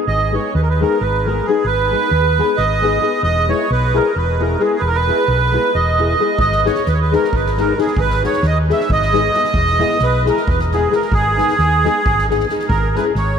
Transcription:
0.07 G#1 D#5
0.32 G#3 B3 D#4 G#4 C#5
0.55 D#2 B4
0.62 A#4
0.69 B4
0.80 G#3 B3 D#4 G#4 A#4
1.01 G#1 B4
1.25 G#3 B3 D#4 G#4 A#4
1.45 G#3 B3 D#4 G#4
1.64 G#1 B4
1.91 G#3 B3 D#4 G#4
2.11 D#2
2.38 G#3 B3 D#4 G#4
2.57 G#1 D#5
2.81 G#3 B3 D#4 G#4
3.00 G#3 B3 D#4 G#4
3.23 E1 D#5
3.47 G#3 B3 E4 G#4 C#5
3.70 B1 B4
3.93 G#3 B3 E4 G#4 A#4
4.16 E1 B4
4.39 G#3 B3 E4 G#4 A#4
4.59 G#3 B3 E4 G#4
4.79 E1 B4
4.87 A#4
4.95 B4
5.07 G#3 B3 E4 G#4
5.28 B1
5.52 G#3 B3 E4 G#4
5.75 E1 D#5
5.98 G#3 B3 E4 G#4
6.19 G#3 B3 E4 G#4
6.39 G#1 D#5, kick
6.52 snare
6.65 G#3 B3 D#4 G#4 C#5, snare
6.75 snare
6.86 D#2 B4, snare
6.94 C#5
7.02 B4
7.11 G#3 B3 D#4 G#4 A#4, snare
7.24 snare
7.33 G#1 B4, kick
7.46 snare
7.57 G#3 B3 D#4 G#4 A#4, snare
7.77 G#3 B3 D#4 G#4, snare
7.81 G#4
7.87 snare
7.97 G#1 B4, kick
8.10 snare
8.22 G#3 B3 D#4 G#4 C#5, snare
8.33 snare
8.43 D#2, snare
8.47 D#5
8.68 G#3 B3 D#4 G#4, snare
8.72 E5
8.80 snare
8.89 G#1 D#5, kick
9.02 snare
9.13 G#3 B3 D#4 G#4, snare
9.34 G#3 B3 D#4 G#4, snare
9.44 snare
9.53 E1, kick
9.67 snare
9.79 G#3 B3 E4 G#4, snare
9.90 snare
9.99 B1 B4, snare
10.24 G#3 B3 E4 G#4, snare
10.29 A#4
10.37 snare
10.47 E1 B4, kick
10.59 snare
10.71 G#3 B3 E4 G#4, snare
10.90 G#3 B3 E4 G#4, snare
10.94 A#4
11.02 snare
11.12 G#1 G#4, kick
11.37 G#3 B3 D#4 G#4, snare
11.48 snare
11.59 D#2, snare
11.84 G#3 B3 D#4 G#4, snare
12.06 G#1, kick
12.18 snare
12.29 G#3 B3 D#4 G#4, snare
12.40 snare
12.49 G#3 B3 D#4 G#4, snare
12.59 snare
12.68 G#1 A#4, kick
12.95 G#3 C#4 E4 G#4 B4, snare
13.15 G#1 C#5, snare

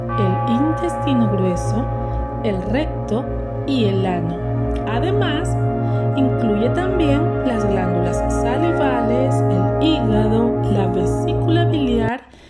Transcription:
Already playing: A#1 A#2 A#3 F4 C5 C#5
0.09 A#2 C#4
0.91 G#4
1.13 C#4 F5
3.77 D#5
8.64 A#4

